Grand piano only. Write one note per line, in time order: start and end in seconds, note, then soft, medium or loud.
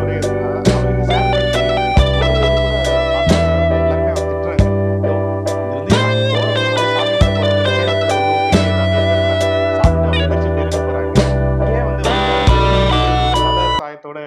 0.00 0.11 F#4 medium
0.00 0.12 G4 medium
0.00 0.12 B4 medium
0.00 0.11 D5 medium
0.22 0.55 F#4 medium
0.22 0.55 G4 medium
0.22 0.55 B4 soft
0.22 0.55 D5 medium
0.64 0.98 F#4 medium
0.64 0.98 G4 medium
0.64 0.98 B4 medium
0.64 0.98 D5 medium
1.07 1.41 F#4 soft
1.07 1.41 G4 soft
1.07 1.42 B4 soft
1.07 1.42 D5 medium
1.54 1.86 F#4 soft
1.54 1.86 G4 soft
1.54 1.86 B4 soft
1.54 1.86 D5 medium
1.96 2.29 E4 medium
1.96 2.29 G4 medium
1.96 2.29 B4 medium
1.96 2.29 D5 medium
2.41 2.73 E4 soft
2.41 2.73 G4 soft
2.41 2.74 B4 soft
2.41 2.74 E5 medium
2.84 3.17 E4 medium
2.84 3.17 G4 soft
2.84 3.18 B4 medium
2.84 3.17 D5 medium
3.29 3.61 E4 medium
3.29 3.61 G4 soft
3.29 3.61 B4 soft
3.29 3.61 D5 medium
3.70 4.04 E4 medium
3.70 4.03 G4 medium
3.70 4.04 B4 medium
3.70 4.04 D5 medium
4.15 4.48 E4 medium
4.15 4.48 G4 medium
4.15 4.48 B4 medium
4.15 4.48 D5 medium
4.59 4.92 E4 medium
4.59 4.92 G4 medium
4.59 4.92 B4 medium
4.59 4.92 D5 medium
5.03 5.36 E4 medium
5.03 5.36 G4 medium
5.03 5.36 B4 medium
5.03 5.36 D5 medium
5.45 5.79 E4 medium
5.45 5.79 G4 medium
5.45 5.79 B4 medium
5.45 5.79 D5 medium
5.90 6.23 E4 soft
5.90 6.23 G4 soft
5.90 6.23 D5 medium
5.90 6.24 B5 soft
6.33 6.66 E4 soft
6.33 6.66 G4 soft
6.33 6.67 B4 soft
6.33 6.67 D5 medium
6.77 7.10 E4 medium
6.77 7.10 G4 soft
6.77 7.11 B4 soft
6.77 7.10 D5 medium
7.20 7.54 E4 medium
7.20 7.54 G4 medium
7.20 7.54 B4 medium
7.20 7.54 D5 medium
7.65 7.98 E4 soft
7.65 7.98 G4 soft
7.65 7.98 B4 soft
7.65 7.98 D5 medium
8.08 8.41 E4 medium
8.08 8.41 G4 medium
8.08 8.41 B4 medium
8.08 8.42 D5 medium
8.52 8.85 E4 soft
8.52 8.85 G4 soft
8.52 8.86 B4 soft
8.52 8.86 D5 medium
8.96 9.29 E4 medium
8.96 9.29 G4 soft
8.96 9.29 B4 soft
8.96 9.30 D5 medium
9.40 9.73 E4 medium
9.40 9.73 G4 soft
9.40 9.74 B4 soft
9.40 9.73 D5 medium
9.84 10.17 E4 medium
9.84 10.17 G4 medium
9.84 10.17 B4 medium
9.84 10.18 E5 medium
10.29 10.61 E4 medium
10.29 10.62 G4 medium
10.29 10.62 B4 medium
10.29 10.62 D5 medium
10.72 11.05 E4 medium
10.72 11.05 G4 medium
10.72 11.05 B4 medium
10.72 11.05 D5 medium
11.17 11.49 E4 medium
11.17 11.50 G4 medium
11.17 11.50 B4 medium
11.17 11.50 D5 medium
11.60 11.92 E4 medium
11.60 11.93 G4 medium
11.60 11.93 B4 medium
11.60 11.93 D5 medium
12.05 12.37 E4 medium
12.05 12.37 G4 soft
12.05 12.37 B4 soft
12.05 12.37 D5 medium
12.49 12.81 D#4 medium
12.49 12.81 F#4 medium
12.49 12.81 A4 medium
12.49 12.81 D5 medium
12.91 13.24 D#4 medium
12.91 13.24 F#4 soft
12.91 13.24 A4 soft
12.91 13.24 D#5 medium
13.35 13.67 D#4 medium
13.35 13.68 F#4 medium
13.35 13.68 A4 medium
13.35 13.68 D5 medium